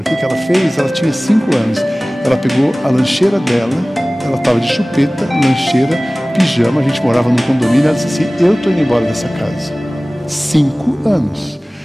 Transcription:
0.06 C2 E3 G3 C4 E4 G4 E5, kick, closed hi-hat
0.30 C2 C4, closed hi-hat
0.54 C2 D4, snare, closed hi-hat
0.79 C2 C4 C5, closed hi-hat
0.92 C2
1.03 C2 D4, kick, closed hi-hat
1.28 C2 E4, closed hi-hat
1.40 C2
1.52 A1 D4, snare, closed hi-hat
1.76 G1 C4 D5, closed hi-hat
2.01 G1 D3 B3 D4 G4 D5, kick, closed hi-hat
2.25 G2 B3, closed hi-hat
2.49 G1 D4, snare, closed hi-hat
2.74 G2 C4, closed hi-hat
2.98 G1 D4, kick, closed hi-hat
3.23 G1 B3 D4 E4 A4, closed hi-hat
3.47 G1 D4, snare, closed hi-hat
3.71 G1 C4, kick, closed hi-hat
3.96 F1 C3 F3 A3 C4 F4 A4 F5, kick, closed hi-hat
4.20 F1 C4, closed hi-hat
4.45 F1 D4, snare, closed hi-hat
4.69 F1 C4 C5, closed hi-hat
4.81 F1
4.93 F1 D4, kick, closed hi-hat
5.18 F1 E4, closed hi-hat
5.30 F1 G5
5.42 C2 D4, snare, closed hi-hat
5.67 B1 C4 F5, open hi-hat
5.91 C2 E3 G3 C4 E4 G4 E5, kick, closed hi-hat
6.16 C3 C4, closed hi-hat
6.40 C2 D4, snare, closed hi-hat
6.64 C3 C4 B5, closed hi-hat
6.89 C2 D4 A5, kick, closed hi-hat
7.13 C2 E4, kick, closed hi-hat
7.38 C2 C4 D4 E4 G4 G5, snare, closed hi-hat
7.60 D2 D3 F3 A3 D4 E4 D5 E5, kick, crash
7.64 F4
7.70 A4 D5

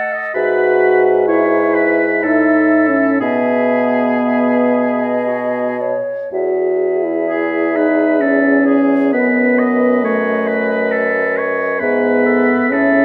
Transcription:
Already playing: A4 D#5 F#5
0.13 D#5
0.34 G#2 F#4 B4 E5
1.28 E4 B4 C#5 E5
1.74 B4
2.23 A2 D#4 A4 E5
2.88 C#4
3.20 B2 B3 G#4 E5
4.24 E5
5.03 D#5
5.28 F#4
5.81 C#5
6.32 E2 F#4 G#4 E5
7.05 E4
7.29 G#4
7.76 D#4 B4
8.21 C#4 A4
8.66 G#4
9.13 F#2 B3 B4 D#5
9.59 D#5
10.03 A3 C#5
10.47 B4
10.91 A4
11.37 C#5
11.80 G#2 B3 B4 E5
12.25 A4
12.71 A2 C#4 G#4 A4 E5

